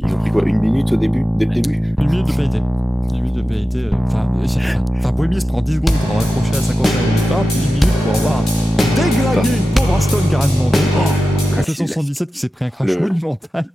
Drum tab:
HH |------|------|------|xxxxxx|
SD |------|------|------|---o--|
BD |------|------|------|o-----|

HH |xxxxxx|xxxxxx|
SD |---o--|---o--|
BD |o-----|o-----|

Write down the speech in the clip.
Ils ont pris quoi Une minute au début Dès le début? Une minute de pénalité. Une minute de pénalité. euh, Enfin, euh, se prend 10 secondes pour avoir accroché à 51 au départ, puis une minute pour avoir déglingué une pauvre Aston qui a rien demandé. Oh La 777 qui s'est pris un crash Le- monumental.